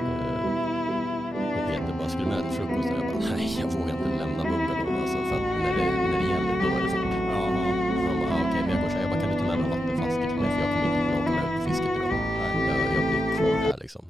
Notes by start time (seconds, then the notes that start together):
Already playing: E2 G3 B3 E4
0.00 B2 E4
0.44 G3 B3 E4
0.89 G3 B3 E4
1.34 G3 B3 D4 E4
1.78 E2 C4
2.25 G3 C4 E4
2.69 G3 B3 C4 E4
3.13 G3 A3 C4 E4
3.56 E2 C4
4.00 G3 C4 E4
4.44 G3 C4 E4
4.88 G3 C4 E4 F#4
5.31 A1
5.75 F#3 A3 C4
6.19 F#3 A3 C4
6.60 F#3 A3 C4 G4
7.03 A1 F#4
7.46 F#3 A3 C4
7.89 F#3 A3 C4
8.30 F#3 A3 C4 E4
8.70 G1 D4
9.14 E3 B3
9.55 E3 B3 C4
9.98 E3 B3
10.39 G1 D4
10.84 E3 B3
11.26 E3 B3 E4
11.69 E3 B3 F#4
12.10 A1 G4
12.54 E3 A3 C4
12.95 E3 A3 C4
13.38 E3 A3 C4 A4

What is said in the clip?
Eh, och Peter bara, ska du med till frukosten? Jag bara, nej, jag vågar inte lämna bungalon alltså, för att när det, när det gäller, då är det fort. Jaha. Och han bara, ah, okej, men jag går så här, jag bara, kan du ta med några vattenflaskor till mig, för jag kommer inte kunna åka med ut på fisket idag. Nej. Jag, jag blir kvar här liksom.